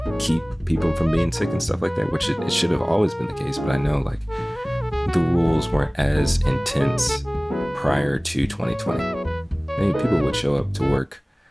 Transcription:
0.01 trumpet D#5
0.05 upright bass G#1, grand piano F3 A#3 D#4 G#4
0.11 trumpet C#5
0.28 trumpet A#4
0.38 upright bass A#1, trumpet B4
0.50 upright bass G1
0.60 upright bass F1
0.76 grand piano F3 A#3 D#4 G#4
0.80 trumpet C#5
1.06 trumpet D#5
1.13 upright bass A#1, trumpet C#5
1.34 trumpet A#4
1.40 grand piano D#3 G#3 C#4 F#4, trumpet C#5
1.67 upright bass F2
1.85 trumpet B4
2.09 upright bass F#2, trumpet C#5
2.21 upright bass G#2, trumpet B4
2.38 grand piano F#3 B3 F4 A#4, trumpet G#4
2.50 trumpet A#4
2.75 upright bass F2, trumpet G#4
3.06 trumpet A#4
3.29 upright bass C#2, trumpet G#4
3.56 grand piano D#3 G#3 C#4 F4
3.83 upright bass G#1
4.28 trumpet A4
4.38 upright bass A1
4.54 trumpet B4, muted upright bass stroke
4.65 upright bass B1, trumpet C#5
4.82 trumpet A4
4.92 upright bass C#2, trumpet G#4
5.08 trumpet F#4
5.18 upright bass B1
5.36 trumpet A4
5.45 upright bass A1, grand piano F#3 B3 E4 A4
5.72 upright bass G#1
5.88 muted upright bass stroke
5.99 upright bass F#1
6.15 grand piano F#3 B3 E4 A4
6.26 upright bass E1
6.44 trumpet B4
6.52 upright bass G#1
6.69 trumpet C#5, muted upright bass stroke
6.79 upright bass B1, grand piano G#3 C#4 F#4 A4, trumpet D#5
6.99 trumpet B4
7.07 upright bass C#2, trumpet A4
7.25 trumpet G#4
7.34 upright bass D#2
7.50 grand piano F#3 B3 E4 G#4, trumpet B4
7.61 upright bass C#2
7.87 upright bass F#2, grand piano E3 A3 D#4 F#4
8.15 upright bass E2
8.42 upright bass G#2
8.62 trumpet C#5
8.70 upright bass A2
8.86 grand piano F#3 B3 E4 G#4, trumpet D#5
8.97 upright bass F#2, trumpet E5
9.14 trumpet C#5, muted upright bass stroke
9.24 upright bass E2, trumpet B4
9.51 upright bass D#2
9.68 trumpet C#5
9.78 upright bass C#2
9.94 grand piano A3 D#4 G#4 B4, trumpet D#5
10.04 upright bass B1, trumpet E5
10.21 trumpet C#5
10.31 upright bass A1, trumpet B4
10.48 muted upright bass stroke
10.58 upright bass G1
10.80 trumpet A4
10.85 upright bass G#1

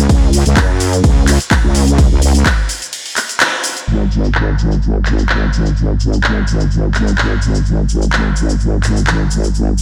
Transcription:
0.09 wobble bass C#2, kick, closed hi-hat, ride, cabasa
0.33 open hi-hat, cabasa
0.46 wobble bass C#2, closed hi-hat, cabasa
0.57 wobble bass F#2, kick, clap, closed hi-hat, ride, cabasa
0.80 open hi-hat, cabasa
0.93 closed hi-hat, cabasa
1.04 wobble bass C#2, kick, closed hi-hat, ride, cabasa
1.27 clap, open hi-hat, cabasa
1.40 closed hi-hat, cabasa
1.51 kick, clap, closed hi-hat, ride, cabasa
1.64 wobble bass C#2
1.75 open hi-hat, cabasa
1.88 closed hi-hat, cabasa
1.98 kick, closed hi-hat, ride, cabasa
2.11 wobble bass C#2
2.22 open hi-hat, cabasa
2.35 closed hi-hat, cabasa
2.46 kick, clap, closed hi-hat, ride, cabasa
2.69 open hi-hat, cabasa
2.82 closed hi-hat, cabasa
2.93 closed hi-hat, ride, cabasa
3.06 open hi-hat
3.16 clap, open hi-hat, cabasa
3.29 closed hi-hat, cabasa
3.40 clap, closed hi-hat, ride, cabasa
3.64 open hi-hat, cabasa
3.77 closed hi-hat, cabasa
3.87 wobble bass G#1, cabasa
4.11 cabasa
4.24 cabasa
4.35 clap, cabasa
4.59 cabasa
4.72 cabasa
4.82 cabasa
5.06 clap, cabasa
5.19 cabasa
5.29 clap, cabasa
5.53 cabasa
5.66 cabasa
5.77 cabasa
6.00 cabasa
6.13 cabasa
6.24 clap, cabasa
6.48 cabasa
6.60 cabasa
6.71 cabasa
6.95 clap, cabasa
7.08 cabasa
7.18 clap, cabasa
7.42 cabasa
7.55 cabasa
7.66 cabasa
7.89 cabasa
8.02 cabasa
8.13 clap, cabasa
8.36 cabasa
8.49 cabasa
8.60 cabasa
8.84 clap, cabasa
8.97 cabasa
9.07 clap, cabasa
9.31 cabasa
9.44 cabasa
9.55 cabasa
9.78 cabasa

